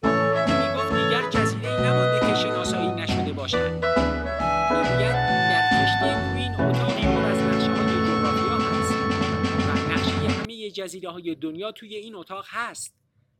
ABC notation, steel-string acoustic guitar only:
X:1
M:4/4
L:1/8
Q:"Swing" 1/4=137
K:A
V:1 name="Steel-string acoustic guitar"
[C,E,A,CA] z [C,E,A,CA] z [C,E,A,CA] z [C,E,A,CA] z | [B,,F,A,^DF] z [B,,F,A,DF] z [B,,F,A,DF] z [B,,F,A,DF] z | [E,B,DG] z [E,B,DG] z [E,B,DG] z [E,B,DG] z | [C,E,A,CF] z [C,E,A,CF] z [C,E,A,CF] z [C,E,A,CF] z |
[A,,C,E,A,CF]8- | [A,,C,E,A,CF]8 |]